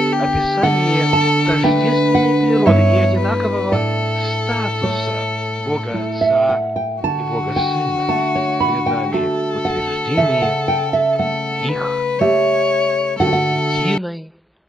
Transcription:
0.00 0.59 D3 medium
0.00 0.59 B3 medium
0.00 0.59 G4 medium
0.00 0.14 A4 medium
0.00 0.59 D5 loud
0.13 0.64 G4 medium
0.62 2.63 D3 medium
0.62 1.65 A4 medium
0.62 1.11 F#5 loud
1.13 1.61 A5 medium
1.63 2.62 A3 soft
1.63 2.63 D4 medium
1.63 2.67 B4 medium
1.63 2.13 G5 medium
2.15 2.64 F#5 medium
2.66 3.69 G2 medium
2.66 3.68 B3 soft
2.66 3.68 E4 soft
2.66 3.16 C#5 medium
2.66 3.68 E5 medium
3.17 3.73 B4 medium
3.71 6.99 A2 medium
3.71 6.48 A4 medium
3.71 4.79 D5 medium
4.83 5.92 A3 soft
4.83 5.89 C#5 medium
5.94 6.99 A3 soft
5.94 7.00 E4 soft
6.21 6.49 E5 medium
6.49 6.76 F#5 medium
6.76 7.03 G5 medium
7.04 10.13 D3 soft
7.04 9.14 F#4 medium
7.04 7.54 A5 medium
7.56 8.06 G5 medium
8.08 9.12 A3 soft
8.08 8.34 A5 medium
8.35 8.61 C#5 medium
8.60 8.86 B5 medium
8.86 9.12 G5 medium
9.13 10.13 A3 soft
9.13 10.14 F#4 soft
9.13 11.18 A4 medium
9.13 9.63 A5 medium
9.65 10.15 F#5 medium
10.17 13.16 C#3 medium
10.17 10.42 E5 medium
10.42 10.67 F#5 medium
10.68 10.93 G5 medium
10.93 11.18 E5 medium
11.19 12.20 A3 soft
11.19 11.70 A4 medium
11.19 12.17 F#5 medium
11.69 12.21 B4 medium
12.19 13.16 A3 soft
12.19 13.16 G4 soft
12.19 13.18 C#5 medium
12.19 13.16 E5 medium
13.19 13.98 D3 medium
13.19 13.98 A3 soft
13.19 13.98 F#4 soft
13.19 13.98 A4 medium
13.19 13.26 F#5 medium
13.27 13.32 G5 medium
13.33 13.98 F#5 medium

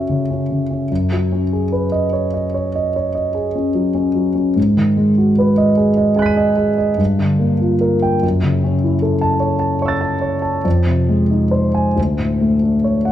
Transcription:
0.00 0.87 F#2 soft
0.00 0.21 C#4 soft
0.00 0.92 F#4 soft
0.00 0.93 C#5 soft
0.00 0.93 E5 soft
0.09 0.42 C#3 soft
0.30 0.63 C#4 soft
0.51 0.82 C#3 soft
0.71 0.90 C#4 soft
0.92 4.53 F#2 soft
1.12 1.43 F#3 soft
1.32 1.63 C#4 soft
1.53 1.84 G#4 soft
1.72 2.04 B4 soft
1.92 2.25 D#5 soft
2.13 2.46 C#5 soft
2.34 2.67 D#5 soft
2.54 2.87 C#5 soft
2.75 3.08 D#5 soft
2.96 3.28 C#5 soft
3.15 3.48 D#5 soft
3.35 3.68 G#4 soft
3.55 3.88 C#4 soft
3.75 4.08 F#3 soft
3.95 4.28 C#4 soft
4.15 4.48 F#3 soft
4.35 4.56 C#4 soft
4.56 6.95 G#2 soft
4.77 5.10 D#3 soft
4.97 5.30 G#3 soft
5.18 5.51 F#4 soft
5.38 5.71 B4 soft
5.58 5.90 D#5 soft
5.77 6.10 G#4 soft
5.97 6.30 D#5 soft
6.16 6.49 G#4 soft
6.16 6.95 G#5 soft
6.16 6.96 F#6 soft
6.22 6.97 B6 soft
6.22 6.99 D#7 soft
6.37 6.70 D#5 soft
6.56 6.90 G#4 soft
6.78 6.99 D#5 soft
6.97 8.19 G2 soft
7.19 7.53 D3 soft
7.39 7.73 A#3 soft
7.60 7.94 F4 soft
7.81 8.14 A#4 soft
8.02 8.23 G5 soft
8.23 10.61 F#2 soft
8.43 8.75 C#3 soft
8.64 8.95 C#4 soft
8.84 9.14 E4 soft
9.02 9.34 A4 soft
9.21 9.53 A5 soft
9.40 9.73 C#5 soft
9.59 9.93 A5 soft
9.82 10.15 C#5 soft
9.82 10.61 C#6 soft
9.82 10.63 E6 soft
9.88 10.64 A6 soft
10.01 10.35 A5 soft
10.21 10.56 C#5 soft
10.42 10.64 A5 soft
10.65 11.93 F2 soft
10.87 11.21 C3 soft
11.09 11.44 G#3 soft
11.31 11.66 D#4 soft
11.51 11.88 C5 soft
11.75 11.97 G#5 soft
11.96 13.11 D2 soft
12.18 12.54 A2 soft
12.41 12.75 A3 soft
12.62 12.96 D4 soft
12.84 13.11 C#5 soft
13.05 13.11 F#5 soft

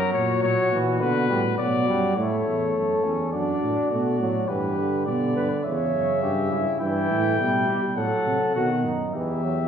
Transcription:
0.00 0.12 F#2 medium
0.00 0.38 F#3 medium
0.00 1.55 F#4 medium
0.00 0.13 A#4 loud
0.14 0.42 A#2 medium
0.14 0.42 C#5 medium
0.43 0.56 A#2 medium
0.43 0.71 F#3 medium
0.43 0.80 C#5 medium
0.72 1.00 A#2 medium
0.72 1.02 E3 medium
1.00 1.29 B2 medium
1.00 1.29 D3 medium
1.00 1.55 B4 medium
1.30 1.58 A2 medium
1.30 1.43 G3 medium
1.58 1.88 B2 medium
1.58 1.87 F#3 medium
1.58 2.16 F#4 medium
1.58 2.16 D5 medium
1.88 2.17 F#2 medium
1.88 2.17 G3 medium
2.16 2.44 A2 medium
2.16 3.06 A3 medium
2.16 2.71 E4 medium
2.16 3.29 C#5 medium
2.46 2.75 E2 medium
2.76 3.04 F#2 medium
2.76 3.35 A4 medium
3.04 3.35 E2 medium
3.04 3.32 C#4 medium
3.33 3.62 F#2 medium
3.33 3.90 D4 medium
3.33 4.48 F#4 medium
3.33 3.90 D5 medium
3.63 3.76 A2 medium
3.91 4.22 B2 medium
3.91 4.19 A3 medium
3.91 4.50 D5 medium
4.20 4.49 A2 medium
4.20 4.51 F#3 medium
4.48 5.09 G2 medium
4.48 4.80 E3 medium
4.48 5.34 G4 medium
4.48 5.06 B4 medium
4.79 5.07 D3 medium
5.07 5.36 B2 medium
5.07 5.64 D3 medium
5.07 5.64 D5 medium
5.36 5.49 G2 medium
5.36 5.49 B4 medium
5.64 5.94 E2 medium
5.64 6.79 C#3 medium
5.64 6.22 C#5 medium
5.64 6.78 E5 medium
5.94 6.25 F#2 medium
6.22 6.52 G2 medium
6.22 6.51 G4 medium
6.52 6.66 G2 medium
6.52 6.80 E4 medium
6.80 7.10 G2 medium
6.80 7.38 E3 medium
6.80 7.66 E4 medium
6.80 7.94 G5 medium
7.10 7.39 A2 medium
7.39 7.68 B2 medium
7.39 7.96 G3 medium
7.68 7.81 B2 medium
7.68 7.81 G4 medium
7.97 8.10 A2 medium
7.97 8.54 F#3 medium
7.97 8.54 A4 medium
7.97 8.54 F#5 medium
8.26 8.39 C3 medium
8.55 8.86 B2 medium
8.55 8.92 D#3 medium
8.55 8.69 F#4 medium
8.55 8.93 F#5 medium
8.85 9.16 F#2 medium
8.85 9.14 D#4 medium
9.14 9.67 E2 medium
9.14 9.42 E3 medium
9.14 9.67 G4 medium
9.14 9.67 E5 medium
9.44 9.57 F#3 medium

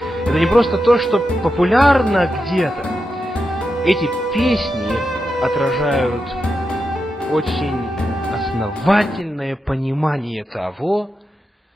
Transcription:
0.00 1.81 G4 medium
0.00 1.31 A4 medium
0.00 0.34 B4 medium
0.00 0.29 B4 medium
0.14 tombak ka soft
0.26 0.55 C5 loud
0.26 0.59 C5 medium
0.26 riq medium
0.26 tombak dum loud
0.26 frame drum medium
0.52 3.26 B4 medium
0.52 1.32 B4 loud
0.52 riq soft
0.52 tombak tek medium
0.52 frame drum medium
1.03 riq soft
1.03 tombak tek medium
1.03 frame drum medium
1.29 1.39 A4 medium
1.29 1.44 A4 medium
1.29 riq medium
1.29 frame drum medium
1.29 tombak dum loud
1.38 1.47 G4 medium
1.45 4.37 A4 medium
1.45 1.82 A4 medium
1.68 tombak ka soft
1.80 1.90 G4 medium
1.80 2.36 G4 loud
1.80 riq medium
1.80 frame drum medium
1.80 tombak dum loud
1.90 1.97 G4 medium
1.97 2.05 G4 medium
2.05 2.12 G4 medium
2.05 riq soft
2.05 tombak tek medium
2.05 frame drum medium
2.12 2.19 G4 medium
2.19 2.65 G4 medium
2.32 5.81 E4 medium
2.32 2.60 E4 medium
2.32 riq soft
2.58 2.84 F#4 medium
2.58 riq soft
2.58 tombak tek medium
2.58 frame drum medium
2.84 3.10 F#4 medium
2.84 3.09 F#4 medium
2.84 riq medium
2.84 tombak tek medium
2.84 frame drum medium
2.97 tombak ka medium
3.10 3.37 F#4 medium
3.10 3.43 F#4 medium
3.10 tombak tek medium
3.22 riq soft
3.22 tombak ka medium
3.35 3.63 G4 loud
3.35 5.99 G4 medium
3.35 riq medium
3.35 frame drum medium
3.35 tombak dum loud
3.61 4.41 B4 loud
3.61 3.69 B4 medium
3.61 riq soft
3.61 tombak tek medium
3.61 frame drum medium
3.69 3.77 B4 medium
3.77 3.84 B4 medium
3.85 3.92 B4 soft
3.92 3.98 B4 medium
3.99 4.06 B4 soft
4.07 4.13 B4 medium
4.12 4.20 B4 medium
4.12 riq soft
4.12 tombak tek medium
4.12 frame drum medium
4.21 4.94 B4 medium
4.38 4.50 D5 medium
4.38 4.92 D5 loud
4.38 riq soft
4.38 tombak dum medium
4.38 frame drum medium
4.45 6.75 E5 medium
4.51 6.97 D5 medium
4.78 tombak ka soft
4.88 5.21 C5 medium
4.88 5.17 C5 loud
4.88 riq soft
4.88 frame drum medium
4.88 tombak dum medium
5.15 5.28 B4 medium
5.15 5.28 C5 loud
5.15 tombak tek medium
5.15 frame drum medium
5.22 5.35 C5 medium
5.28 5.95 B4 loud
5.28 8.03 B4 medium
5.67 riq soft
5.67 tombak tek medium
5.67 frame drum medium
5.91 6.19 F#4 medium
5.91 6.18 F#4 medium
5.91 riq medium
5.91 frame drum medium
5.91 tombak dum medium
6.19 6.45 F#4 medium
6.19 6.50 F#4 medium
6.31 tombak ka soft
6.43 6.69 G4 loud
6.43 6.70 G4 medium
6.43 riq medium
6.43 tombak dum medium
6.43 frame drum medium
6.69 6.97 G4 medium
6.69 7.53 G4 medium
6.69 riq soft
6.69 tombak tek medium
6.69 frame drum medium
6.95 7.20 A4 medium
6.95 9.21 A4 medium
7.20 7.45 G4 medium
7.20 riq soft
7.20 tombak tek medium
7.20 frame drum medium
7.45 7.73 F#4 medium
7.45 7.78 F#4 medium
7.45 riq medium
7.45 frame drum medium
7.45 tombak dum medium
7.72 9.01 G4 medium
7.72 9.21 G4 medium
7.86 tombak ka soft
7.98 riq medium
7.98 frame drum loud
7.98 tombak dum medium
8.23 riq soft
8.23 tombak tek medium
8.23 frame drum medium
8.51 riq soft
8.76 riq medium
8.76 tombak tek medium
8.76 frame drum medium
9.01 riq medium
9.01 tombak tek medium
9.01 frame drum medium
9.15 tombak ka medium

